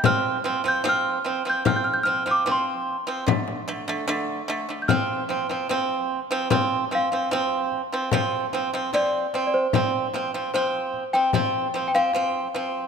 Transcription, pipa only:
X:1
M:4/4
L:1/16
Q:1/4=74
K:none
V:1 name="Pipa" clef=bass
[F,C]2 [F,C] [F,C] [F,C]2 [F,C] [F,C] [F,C]2 [F,C] [F,C] [F,C]2 z [F,C] | [D,A,]2 [D,A,] [D,A,] [D,A,]2 [D,A,] [D,A,] [F,C]2 [F,C] [F,C] [F,C]2 z [F,C] | [F,C]2 [F,C] [F,C] [F,C]2 z [F,C] [F,C]2 [F,C] [F,C] [F,C]2 [F,C]2 | [F,C]2 [F,C] [F,C] [F,C]2 z [F,C] [F,C]2 [F,C] [F,C] [F,C]2 [F,C]2 |]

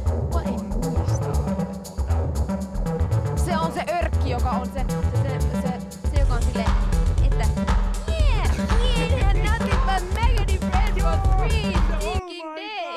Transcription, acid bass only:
X:1
M:4/4
L:1/16
Q:"Swing 16ths" 1/4=118
K:Em
V:1 name="Acid bass" clef=bass
E,, E, D,, G, z E,,, E, E,, A,, D, D,, G, E, z2 D,, | E,, E, D,, G, z E,,, E, E,, A,, D, D,, G, E, z2 D,, | E,, E, D,, G, z E,,, E, E,, A,, D, D,, G, E, z2 D,, | E,, E, D,, G, z E,,, E, E,, A,, D, D,, G, E, z2 D,, |
E,, E, D,, G, z E,,, E, E,, A,, D, D,, G, E, z2 D,, | E,, E, D,, G, z E,,, E, E,, A,, D, D,, G, E, z2 D,, |]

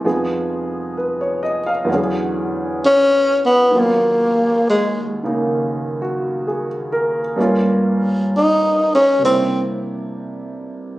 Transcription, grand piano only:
X:1
M:4/4
L:1/16
Q:"Swing" 1/4=66
K:Ebm
V:1 name="Grand piano"
z4 c d e f z8 | z8 z2 G2 A2 B2- | B z12 z3 |]
V:2 name="Grand piano" clef=bass
[F,,F,CEA]8 [=E,,=D,=E,^F,^C^G]8 | [E,,E,G,DF]6 [D,E,B,E]8- [D,E,B,E]2 | [=G,,=G,B,DF]8 [=C,G,B,=D=E]8 |]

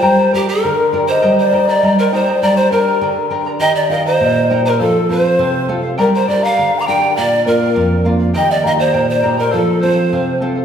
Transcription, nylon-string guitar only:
X:1
M:2/4
L:1/8
Q:1/4=101
K:Eblyd
V:1 name="Nylon-string guitar"
G, [DGB] D, [DGB] | G, [EGB] G, [EGB] | G, [DGB] D, [DGB] | E, [EGB] B,, [EGB] |
F, [CFA] C, [CFA] | G, [DGB] D, [DGB] | B,, [B,DF] F,, [B,DF] | E, [B,EG] B,, [B,EG] |
F, [CFA] C, [CFA] |]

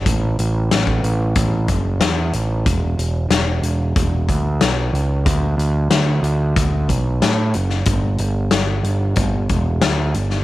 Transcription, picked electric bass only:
X:1
M:4/4
L:1/8
Q:1/4=92
K:Dlyd
V:1 name="Picked electric bass" clef=bass
A,,, A,,, A,,, A,,, A,,, F,,, E,, A,,, | E,,, E,,, E,,, E,,, E,,, D,, B,,, C,, | D,, D,, D,, D,, D,, B,,, A,, F,,, | =G,,, G,,, G,,, G,,, G,,, E,,, D,, G,,, |]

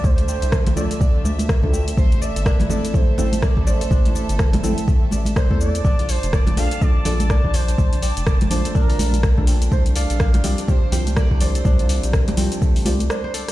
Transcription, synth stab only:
X:1
M:4/4
L:1/16
Q:"Swing 16ths" 1/4=124
K:Aphr
V:1 name="Synth stab"
z6 [A,DFA]6- [A,DFA] [A,DFA]3 | z6 [A,CEA]2 [A,CEA] z [A,CEA] z4 z | z6 [A,CEA]6- [A,CEA] [A,CEA]3 | z6 [B,DFA]2 [B,DFA] z [B,DFA] z4 z |
z6 [B,DFa]6- [B,DFa] [B,DFA]3 | z6 [G,CFG]2 [G,CFG] z [G,CFG] z4 z | z6 [G,CFG]4 [G,CFG] z4 z |]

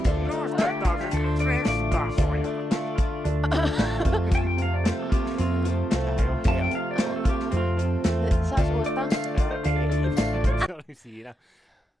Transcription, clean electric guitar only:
X:1
M:4/4
L:1/8
Q:1/4=112
K:Dm
V:1 name="Clean electric guitar"
D, A, A, F D D, A, F | D, A, A, F D D, A, F,, | F,, C, A, F C F, A, F | F,, C, A, F C F, A, F |
D, A, A, F D D, A, F |]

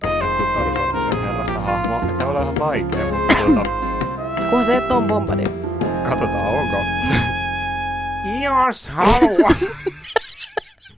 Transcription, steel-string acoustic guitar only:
X:1
M:4/4
L:1/8
Q:1/4=166
K:Fm
V:1 name="Steel-string acoustic guitar"
[C,E,A,CF]3 [E,A,CF] z [E,A,CF] [E,A,CF]2 | [F,B,DF]3 [B,DF] z [B,DF] [F,B,DF]2 | [D,F,A,CF]3 [F,A,CF] z [F,A,CF] [F,A,CF]2 | [C,G,B,=EG]3 [G,B,EG] z [G,B,EG] [G,B,EG]2 |
[F,,C,E,A,CF]8- | [F,,C,E,A,CF]8 |]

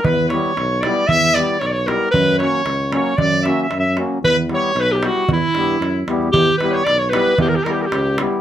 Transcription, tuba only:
X:1
M:2/4
L:1/8
Q:"Swing 16ths" 1/4=114
K:none
V:1 name="Tuba" clef=bass
E,,2 B,,,2 | E,,2 B,,,2 | ^F,,2 ^C,,2 | ^F,,2 F,,2 |
E,,2 B,,,2 | E,, G,, ^F,, E,, | E,, z B,,,2 | E,, z ^C,,2 |]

